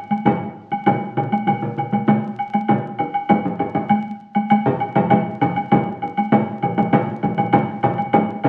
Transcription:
0.11 taiko high medium
0.11 high woodblock soft
0.25 taiko low-mid loud
0.25 taiko high medium
0.25 high woodblock medium
0.72 taiko high medium
0.72 high woodblock soft
0.86 taiko medium
0.86 taiko mid loud
0.86 taiko high medium
0.86 high woodblock medium
1.17 taiko medium
1.17 taiko mid medium
1.17 high woodblock soft
1.32 taiko high medium
1.32 high woodblock soft
1.47 taiko mid medium
1.47 taiko high medium
1.47 high woodblock soft
1.62 taiko mid medium
1.78 taiko mid medium
1.78 high woodblock soft
1.92 taiko mid medium
1.92 taiko high medium
1.92 high woodblock soft
2.08 taiko mid loud
2.08 taiko high medium
2.08 high woodblock soft
2.39 high woodblock soft
2.54 taiko high medium
2.54 high woodblock soft
2.68 taiko mid loud
2.68 taiko high medium
2.68 high woodblock soft
2.99 taiko medium
2.99 high woodblock soft
3.14 high woodblock soft
3.29 taiko medium
3.29 taiko low-mid medium
3.29 taiko high medium
3.29 high woodblock soft
3.45 taiko low-mid medium
3.59 taiko low-mid medium
3.59 high woodblock soft
3.75 taiko low-mid medium
3.75 taiko high medium
3.75 high woodblock soft
3.89 taiko high medium
3.89 high woodblock soft
4.35 taiko high medium
4.35 high woodblock soft
4.50 taiko high medium
4.50 high woodblock medium
4.66 taiko low-mid loud
4.80 high woodblock soft
4.95 taiko low-mid loud
4.95 taiko high medium
4.95 high woodblock soft
5.10 taiko low-mid medium
5.10 taiko high medium
5.10 high woodblock medium
5.41 taiko low-mid loud
5.41 high woodblock soft
5.56 taiko high soft
5.56 high woodblock soft
5.72 taiko loud
5.72 taiko low-mid medium
5.72 taiko mid loud
5.72 taiko high medium
5.72 high woodblock medium
6.02 taiko medium
6.02 high woodblock soft
6.17 taiko high medium
6.17 high woodblock soft
6.32 taiko low-mid medium
6.32 taiko mid loud
6.32 taiko high medium
6.32 high woodblock medium
6.63 taiko low-mid medium
6.63 taiko mid medium
6.63 high woodblock soft
6.78 taiko low-mid medium
6.78 taiko mid medium
6.78 taiko high medium
6.78 high woodblock soft
6.93 taiko low-mid loud
6.93 taiko mid loud
6.93 taiko high medium
6.93 high woodblock medium
7.23 taiko low-mid medium
7.23 taiko mid medium
7.23 taiko high soft
7.23 high woodblock soft
7.38 taiko low-mid medium
7.38 taiko mid medium
7.38 taiko high medium
7.38 high woodblock soft
7.53 taiko low-mid loud
7.53 taiko mid loud
7.53 taiko high medium
7.53 high woodblock medium
7.83 taiko low-mid medium
7.83 taiko mid loud
7.83 high woodblock soft
7.98 taiko high soft
7.98 high woodblock soft
8.13 taiko loud
8.13 taiko low-mid loud
8.13 taiko high medium
8.13 high woodblock medium
8.44 taiko low-mid medium
8.44 high woodblock soft

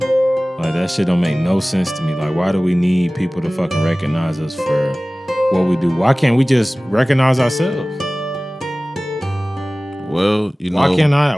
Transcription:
0.01 1.58 C3 medium
0.01 1.24 C5 loud
0.37 1.83 G4 soft
0.63 1.24 F5 medium
1.24 1.59 A#2 medium
1.24 1.86 D#5 loud
1.59 1.86 C3 medium
1.85 3.66 D3 medium
1.85 3.70 D5 medium
2.21 3.67 F#4 soft
2.21 2.82 A4 soft
2.83 3.67 A4 soft
3.09 3.43 D#3 medium
3.44 3.70 F#3 medium
3.71 5.54 G2 medium
3.71 4.58 D5 loud
4.06 4.66 D4 soft
4.58 5.27 C5 medium
4.66 4.93 A#4 medium
4.94 5.54 A#4 medium
5.28 7.11 C5 medium
5.54 7.10 C3 medium
5.54 5.88 D#4 soft
5.54 5.90 G4 soft
5.89 7.35 D#4 soft
5.89 6.50 G4 soft
6.51 7.35 G4 soft
6.76 7.11 A#2 medium
7.11 7.37 C3 medium
7.36 8.56 D3 medium
7.36 8.34 A4 loud
7.73 8.57 G3 soft
8.00 8.60 D5 loud
8.34 8.57 G4 soft
8.60 9.18 D3 medium
8.60 8.95 A#4 medium
8.96 9.22 A4 medium
9.21 10.22 G2 medium
9.21 10.22 G4 medium
9.57 10.17 D4 soft
10.18 10.22 D4 soft

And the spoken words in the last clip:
Like that shit don't make no sense to me. Like, why do we need people to fucking recognize us for what we do? Why can't we just recognize ourselves? Well, you know, Why can't I?